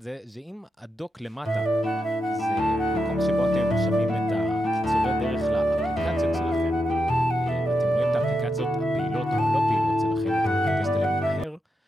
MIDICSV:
0, 0, Header, 1, 4, 480
1, 0, Start_track
1, 0, Tempo, 374766
1, 1871, Time_signature, 6, 3, 24, 8
1, 14647, End_track
2, 0, Start_track
2, 0, Title_t, "Flute"
2, 0, Program_c, 0, 73
2, 1873, Note_on_c, 0, 76, 90
2, 2123, Note_on_c, 0, 74, 87
2, 2143, Note_off_c, 0, 76, 0
2, 2357, Note_off_c, 0, 74, 0
2, 2370, Note_on_c, 0, 78, 87
2, 2581, Note_off_c, 0, 78, 0
2, 2614, Note_on_c, 0, 76, 91
2, 2837, Note_off_c, 0, 76, 0
2, 2844, Note_on_c, 0, 78, 78
2, 3061, Note_off_c, 0, 78, 0
2, 3078, Note_on_c, 0, 79, 88
2, 3325, Note_on_c, 0, 81, 102
2, 3344, Note_off_c, 0, 79, 0
2, 3562, Note_off_c, 0, 81, 0
2, 3570, Note_on_c, 0, 78, 89
2, 3803, Note_on_c, 0, 76, 76
2, 3822, Note_off_c, 0, 78, 0
2, 4034, Note_off_c, 0, 76, 0
2, 4051, Note_on_c, 0, 74, 104
2, 4752, Note_on_c, 0, 76, 110
2, 4772, Note_off_c, 0, 74, 0
2, 5003, Note_off_c, 0, 76, 0
2, 5012, Note_on_c, 0, 74, 85
2, 5246, Note_on_c, 0, 78, 77
2, 5266, Note_off_c, 0, 74, 0
2, 5490, Note_on_c, 0, 76, 82
2, 5509, Note_off_c, 0, 78, 0
2, 5745, Note_on_c, 0, 78, 82
2, 5764, Note_off_c, 0, 76, 0
2, 5976, Note_on_c, 0, 79, 84
2, 5995, Note_off_c, 0, 78, 0
2, 6200, Note_off_c, 0, 79, 0
2, 6212, Note_on_c, 0, 81, 99
2, 6461, Note_on_c, 0, 78, 99
2, 6480, Note_off_c, 0, 81, 0
2, 6686, Note_off_c, 0, 78, 0
2, 6703, Note_on_c, 0, 76, 75
2, 6823, Note_off_c, 0, 76, 0
2, 6831, Note_on_c, 0, 76, 63
2, 6933, Note_on_c, 0, 74, 86
2, 6952, Note_off_c, 0, 76, 0
2, 7411, Note_on_c, 0, 78, 83
2, 7430, Note_off_c, 0, 74, 0
2, 7637, Note_on_c, 0, 76, 86
2, 7657, Note_off_c, 0, 78, 0
2, 7901, Note_on_c, 0, 74, 80
2, 7920, Note_off_c, 0, 76, 0
2, 8125, Note_on_c, 0, 78, 78
2, 8144, Note_off_c, 0, 74, 0
2, 8351, Note_on_c, 0, 76, 93
2, 8371, Note_off_c, 0, 78, 0
2, 8593, Note_off_c, 0, 76, 0
2, 8601, Note_on_c, 0, 78, 77
2, 8756, Note_off_c, 0, 78, 0
2, 8763, Note_on_c, 0, 78, 59
2, 8837, Note_on_c, 0, 79, 86
2, 8856, Note_off_c, 0, 78, 0
2, 9088, Note_on_c, 0, 81, 104
2, 9107, Note_off_c, 0, 79, 0
2, 9356, Note_on_c, 0, 78, 87
2, 9375, Note_off_c, 0, 81, 0
2, 9589, Note_on_c, 0, 76, 76
2, 9608, Note_off_c, 0, 78, 0
2, 9814, Note_on_c, 0, 74, 90
2, 9833, Note_off_c, 0, 76, 0
2, 10551, Note_on_c, 0, 76, 88
2, 10570, Note_off_c, 0, 74, 0
2, 10783, Note_off_c, 0, 76, 0
2, 11043, Note_on_c, 0, 78, 67
2, 11239, Note_off_c, 0, 78, 0
2, 11273, Note_on_c, 0, 76, 86
2, 11517, Note_on_c, 0, 78, 71
2, 11537, Note_off_c, 0, 76, 0
2, 11656, Note_off_c, 0, 78, 0
2, 11662, Note_on_c, 0, 78, 66
2, 11806, Note_off_c, 0, 78, 0
2, 11843, Note_on_c, 0, 78, 91
2, 12022, Note_on_c, 0, 81, 89
2, 12041, Note_off_c, 0, 78, 0
2, 12958, Note_off_c, 0, 81, 0
2, 13174, Note_on_c, 0, 79, 80
2, 13394, Note_on_c, 0, 78, 95
2, 13413, Note_off_c, 0, 79, 0
2, 13669, Note_on_c, 0, 76, 82
2, 13688, Note_off_c, 0, 78, 0
2, 13882, Note_off_c, 0, 76, 0
2, 13890, Note_on_c, 0, 74, 71
2, 14144, Note_on_c, 0, 78, 83
2, 14163, Note_off_c, 0, 74, 0
2, 14364, Note_off_c, 0, 78, 0
2, 14372, Note_on_c, 0, 76, 79
2, 14585, Note_off_c, 0, 76, 0
2, 14600, Note_on_c, 0, 74, 83
2, 14647, Note_off_c, 0, 74, 0
2, 14647, End_track
3, 0, Start_track
3, 0, Title_t, "Accordion"
3, 0, Program_c, 1, 21
3, 13159, Note_on_c, 1, 79, 63
3, 13376, Note_off_c, 1, 79, 0
3, 13400, Note_on_c, 1, 78, 88
3, 13895, Note_off_c, 1, 78, 0
3, 13902, Note_on_c, 1, 74, 65
3, 14116, Note_on_c, 1, 78, 64
3, 14129, Note_off_c, 1, 74, 0
3, 14372, Note_off_c, 1, 78, 0
3, 14385, Note_on_c, 1, 76, 71
3, 14485, Note_off_c, 1, 76, 0
3, 14604, Note_on_c, 1, 74, 59
3, 14647, Note_off_c, 1, 74, 0
3, 14647, End_track
4, 0, Start_track
4, 0, Title_t, "Harp"
4, 0, Program_c, 2, 46
4, 1862, Note_on_c, 2, 45, 61
4, 2341, Note_on_c, 2, 57, 47
4, 2352, Note_on_c, 2, 62, 40
4, 2354, Note_on_c, 2, 64, 51
4, 3051, Note_off_c, 2, 57, 0
4, 3054, Note_off_c, 2, 62, 0
4, 3056, Note_on_c, 2, 57, 44
4, 3059, Note_on_c, 2, 62, 39
4, 3063, Note_off_c, 2, 64, 0
4, 3068, Note_on_c, 2, 64, 48
4, 3292, Note_on_c, 2, 38, 74
4, 3375, Note_off_c, 2, 45, 0
4, 3776, Note_on_c, 2, 54, 50
4, 3782, Note_off_c, 2, 62, 0
4, 3784, Note_off_c, 2, 64, 0
4, 3787, Note_on_c, 2, 62, 37
4, 3789, Note_on_c, 2, 64, 49
4, 4485, Note_off_c, 2, 54, 0
4, 4500, Note_on_c, 2, 54, 43
4, 4502, Note_off_c, 2, 62, 0
4, 4507, Note_on_c, 2, 62, 42
4, 4509, Note_off_c, 2, 64, 0
4, 4514, Note_on_c, 2, 64, 54
4, 4744, Note_on_c, 2, 45, 76
4, 4814, Note_off_c, 2, 38, 0
4, 4814, Note_off_c, 2, 54, 0
4, 5221, Note_off_c, 2, 57, 0
4, 5222, Note_off_c, 2, 62, 0
4, 5227, Note_on_c, 2, 57, 50
4, 5227, Note_on_c, 2, 62, 42
4, 5233, Note_off_c, 2, 64, 0
4, 5238, Note_on_c, 2, 64, 49
4, 5934, Note_off_c, 2, 57, 0
4, 5939, Note_on_c, 2, 57, 44
4, 5942, Note_off_c, 2, 62, 0
4, 5947, Note_on_c, 2, 62, 40
4, 5949, Note_off_c, 2, 64, 0
4, 5954, Note_on_c, 2, 64, 49
4, 6194, Note_on_c, 2, 38, 68
4, 6254, Note_off_c, 2, 45, 0
4, 6668, Note_off_c, 2, 57, 0
4, 6673, Note_on_c, 2, 57, 49
4, 6676, Note_off_c, 2, 62, 0
4, 6681, Note_on_c, 2, 62, 42
4, 6687, Note_on_c, 2, 66, 47
4, 7388, Note_off_c, 2, 57, 0
4, 7393, Note_on_c, 2, 57, 37
4, 7400, Note_off_c, 2, 62, 0
4, 7405, Note_on_c, 2, 62, 42
4, 7407, Note_off_c, 2, 66, 0
4, 7412, Note_on_c, 2, 66, 49
4, 7642, Note_on_c, 2, 40, 74
4, 7694, Note_off_c, 2, 38, 0
4, 8118, Note_on_c, 2, 59, 43
4, 8119, Note_off_c, 2, 64, 0
4, 8125, Note_on_c, 2, 64, 44
4, 8127, Note_on_c, 2, 67, 53
4, 8204, Note_off_c, 2, 66, 0
4, 8827, Note_off_c, 2, 59, 0
4, 8832, Note_on_c, 2, 59, 45
4, 8840, Note_off_c, 2, 64, 0
4, 8842, Note_off_c, 2, 67, 0
4, 8845, Note_on_c, 2, 64, 38
4, 8847, Note_on_c, 2, 67, 48
4, 9068, Note_on_c, 2, 47, 72
4, 9134, Note_off_c, 2, 40, 0
4, 9546, Note_off_c, 2, 59, 0
4, 9552, Note_on_c, 2, 59, 42
4, 9555, Note_off_c, 2, 62, 0
4, 9560, Note_on_c, 2, 62, 37
4, 9565, Note_on_c, 2, 69, 51
4, 10258, Note_off_c, 2, 59, 0
4, 10263, Note_on_c, 2, 59, 48
4, 10267, Note_off_c, 2, 62, 0
4, 10272, Note_off_c, 2, 69, 0
4, 10272, Note_on_c, 2, 62, 37
4, 10277, Note_on_c, 2, 69, 45
4, 10506, Note_on_c, 2, 50, 68
4, 10575, Note_off_c, 2, 47, 0
4, 10976, Note_off_c, 2, 62, 0
4, 10981, Note_on_c, 2, 62, 40
4, 10982, Note_off_c, 2, 64, 0
4, 10987, Note_on_c, 2, 64, 46
4, 11000, Note_on_c, 2, 66, 49
4, 11077, Note_off_c, 2, 67, 0
4, 11657, Note_off_c, 2, 57, 0
4, 11705, Note_off_c, 2, 62, 0
4, 11710, Note_on_c, 2, 62, 40
4, 11715, Note_off_c, 2, 64, 0
4, 11721, Note_on_c, 2, 64, 38
4, 11723, Note_off_c, 2, 66, 0
4, 11728, Note_on_c, 2, 66, 55
4, 11941, Note_on_c, 2, 45, 67
4, 12015, Note_off_c, 2, 50, 0
4, 12396, Note_on_c, 2, 61, 47
4, 12423, Note_off_c, 2, 64, 0
4, 12428, Note_on_c, 2, 64, 45
4, 12456, Note_off_c, 2, 69, 0
4, 12462, Note_on_c, 2, 69, 47
4, 12473, Note_off_c, 2, 62, 0
4, 13135, Note_off_c, 2, 61, 0
4, 13140, Note_on_c, 2, 61, 47
4, 13143, Note_off_c, 2, 64, 0
4, 13149, Note_on_c, 2, 64, 39
4, 13151, Note_off_c, 2, 69, 0
4, 13156, Note_on_c, 2, 69, 46
4, 13373, Note_on_c, 2, 43, 69
4, 13450, Note_off_c, 2, 66, 0
4, 13454, Note_off_c, 2, 45, 0
4, 13630, Note_on_c, 2, 50, 43
4, 13707, Note_off_c, 2, 61, 0
4, 13865, Note_off_c, 2, 59, 0
4, 13870, Note_on_c, 2, 59, 58
4, 14103, Note_on_c, 2, 67, 46
4, 14364, Note_on_c, 2, 62, 53
4, 14590, Note_off_c, 2, 59, 0
4, 14595, Note_on_c, 2, 59, 49
4, 14647, Note_off_c, 2, 43, 0
4, 14647, Note_off_c, 2, 50, 0
4, 14647, Note_off_c, 2, 59, 0
4, 14647, Note_off_c, 2, 62, 0
4, 14647, Note_off_c, 2, 64, 0
4, 14647, Note_off_c, 2, 67, 0
4, 14647, Note_off_c, 2, 69, 0
4, 14647, End_track
0, 0, End_of_file